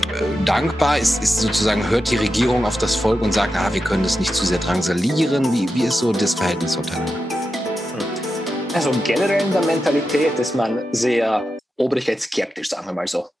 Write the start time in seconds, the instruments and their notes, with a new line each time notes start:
Already playing: detuned saw bass D2, string section D3 F#3 A3
0.09 synth pluck D5, clap
0.20 felt piano F#3 A3 D4 A4, supersaw synth A3 D4 A4
0.55 felt piano F#3 A3 D4 A4, supersaw synth A3 D4 E4, clap
0.67 high woodblock
0.79 supersaw synth A3 D4 A4, synth pluck F#5
1.02 detuned saw bass A1, string section C3 A4, felt piano A3 C4 E4 B4, supersaw synth A3 B3 C4 E4 B4
1.37 felt piano A3 C4 E4 B4, supersaw synth A3 B3 C4 E4 C5
1.49 clap
1.71 felt piano A3 C4 E4 D5, supersaw synth A3 B3 C4 E4 C5
2.06 felt piano A3 C4 E4 B4, supersaw synth A3 B3 C4 E4 C5
2.19 high woodblock
2.41 felt piano A3 C4 E4 B4, supersaw synth A3 B3 C4 E4 A4, clap
2.65 supersaw synth A3 B3 C4 E4 C5, high woodblock
2.88 felt piano A3 C4 E4 B4, supersaw synth A3 B3 C4 E4 B4
3.12 high woodblock
3.23 felt piano A3 C4 E4 B4, supersaw synth A3 B3 C4 E4 C5
3.35 clap
3.58 felt piano A3 C4 E4 D5, supersaw synth A3 B3 C4 E4 C5
3.82 clap, swell
3.93 felt piano A3 C4 E4 B4, supersaw synth A3 B3 C4 E4 C5
4.27 felt piano A3 C4 E4 B4, clap
4.40 supersaw synth A3 B3 C4 E4 C5, high woodblock
4.74 detuned saw bass E1, string section E3 G3 B3, felt piano B3 E4 G4 E5, supersaw synth B3 E4 G4, analog synth lead G4, snare, closed hi-hat, riser, shaker
4.98 detuned saw bass E1, open hi-hat, shaker
5.09 felt piano B3 E4 G4 E5, supersaw synth B3 E4 A4, analog synth lead A4, synth pluck E5, closed hi-hat, shaker
5.21 detuned saw bass E1, snare, closed hi-hat, shaker
5.33 detuned saw bass E1
5.44 detuned saw bass E1, felt piano B3 E4 G4 G5, supersaw synth B3 E4 A4, analog synth lead A4, synth pluck A5, open hi-hat, shaker
5.56 closed hi-hat, shaker
5.68 detuned saw bass E1, snare, closed hi-hat, shaker
5.79 felt piano B3 E4 G4 E5, supersaw synth B3 E4 A4, analog synth lead A4, shaker
5.91 detuned saw bass E1, synth pluck B5, open hi-hat, shaker
6.02 closed hi-hat, shaker
6.14 detuned saw bass E1, felt piano B3 E4 G4 E5, supersaw synth B3 E4 F#4, analog synth lead F#4, snare, closed hi-hat, shaker
6.37 detuned saw bass E1, supersaw synth B3 E4 A4, analog synth lead A4, synth pluck B5, open hi-hat, shaker
6.49 closed hi-hat, shaker
6.60 detuned saw bass E1, felt piano B3 E4 G4 E5, supersaw synth B3 E4 G4, analog synth lead G4, snare, closed hi-hat, shaker
6.84 detuned saw bass E1, open hi-hat, shaker
6.95 felt piano B3 E4 G4 E5, supersaw synth B3 E4 A4, analog synth lead A4, synth pluck G5, closed hi-hat, shaker
7.07 detuned saw bass E1, snare, closed hi-hat, shaker
7.19 detuned saw bass E1
7.30 detuned saw bass E1, felt piano B3 E4 G4 G5, supersaw synth B3 E4 A4, analog synth lead A4, synth pluck G5, open hi-hat, shaker
7.42 closed hi-hat, shaker
7.54 detuned saw bass E1, synth pluck E5, snare, closed hi-hat, shaker
7.65 felt piano B3 E4 G4 E5, supersaw synth B3 E4 A4, analog synth lead A4, shaker
7.77 detuned saw bass E1, open hi-hat, shaker
7.88 closed hi-hat, shaker
7.99 felt piano B3 E4 G4 E5, supersaw synth B3 E4 F#4, analog synth lead F#4, snare, closed hi-hat, shaker
8.23 detuned saw bass E1, supersaw synth B3 E4 A4, analog synth lead A4, open hi-hat, shaker
8.35 closed hi-hat, shaker
8.46 detuned saw bass G1, string section D3, felt piano B3 D4 G4 D5, supersaw synth B3 D4 G4, analog synth lead G4, snare, closed hi-hat, shaker
8.70 detuned saw bass G1, snare, open hi-hat, shaker
8.81 felt piano B3 D4 G4 D5, supersaw synth B3 D4 A4, analog synth lead A4, closed hi-hat, shaker
8.93 detuned saw bass G1, snare, closed hi-hat, shaker
9.05 detuned saw bass G1
9.16 detuned saw bass G1, felt piano B3 D4 G4 G5, supersaw synth B3 D4 A4, analog synth lead A4, snare, open hi-hat, shaker
9.28 closed hi-hat, shaker
9.39 detuned saw bass G1, snare, closed hi-hat, shaker
9.51 felt piano B3 D4 G4 D5, supersaw synth B3 D4 A4, analog synth lead A4, shaker
9.63 detuned saw bass G1, snare, open hi-hat, shaker
9.75 closed hi-hat, shaker
9.85 detuned saw bass G1, felt piano B3 D4 G4 D5, supersaw synth B3 D4 E4, analog synth lead E4, snare, closed hi-hat, shaker
10.09 detuned saw bass G1, supersaw synth B3 D4 A4, analog synth lead A4, snare, open hi-hat, shaker
10.21 closed hi-hat, shaker
10.32 felt piano B3 D4 G4 D5
10.67 felt piano B3 D4 G4 D5
11.02 felt piano B3 D4 G4 G5
11.37 felt piano B3 D4 G4 D5